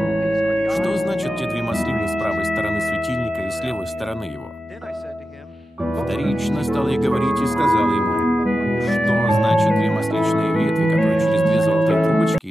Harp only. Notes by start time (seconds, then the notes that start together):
Already playing: A1 A3 C#4 E4
0.76 B1 A3 C#4 D#4
1.70 E2 G#3 B3 E4
4.81 E5 E6
5.78 E2 D5 D6
6.01 B2
6.24 G#3
6.44 B3
6.68 E4
6.90 G#4
7.11 E4 C#5 C#6
7.36 B3
7.56 E4 B4 B5
7.79 B3
8.01 E4
8.22 B3
8.45 G#3
8.66 B2
8.87 G#3
9.08 B2
9.28 A2 A4 A5
9.49 E3
9.69 A3
9.91 C#4
10.11 E4 E5
10.33 C#4
10.54 A3
10.77 E3
10.98 A3
11.20 E3
11.44 A3
11.67 E4
11.89 C#4 E5 E6
12.13 A3
12.34 E3